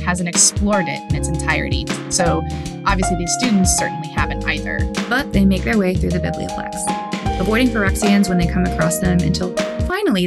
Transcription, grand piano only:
Already playing: G5
0.73 G#5
2.19 F#5
2.26 G5
3.02 F5
3.78 G#5
4.17 G#5
6.87 G#5
7.26 G5
8.02 F5
8.80 D#5
9.57 D#5

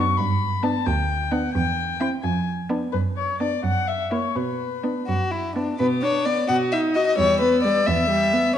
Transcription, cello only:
0.19 G2
0.87 D2
1.55 E2
2.23 F2
2.93 F#2
3.63 F#2
4.36 B2
5.08 F#2
5.80 B2
6.49 B2
7.19 E2
7.88 E2

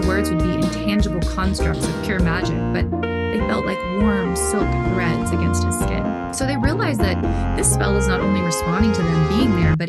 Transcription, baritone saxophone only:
0.02 D#2
1.82 G2
2.19 D#2
2.41 A#2
3.39 G2
4.60 F2
4.83 A#2
5.81 G2
6.04 F2
6.63 D2
6.99 F2
7.22 F2
8.19 D#2
9.39 D#2
9.62 F2

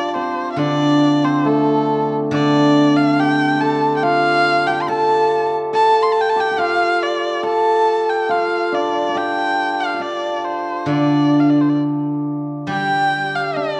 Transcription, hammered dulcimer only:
Already playing: D4 F4 G4
0.15 C4
0.59 D4
1.24 C4
1.45 A3
2.33 D4
3.19 G4
3.55 C5
3.62 A4
4.03 F4
4.66 G4
4.88 A4
5.73 A4
6.36 G4
6.51 G4
6.58 F4
7.43 A4
8.29 F4
8.72 D4
9.09 A4
9.15 G4
9.94 F4
10.00 D4
10.87 D4
12.69 G4
13.56 D4

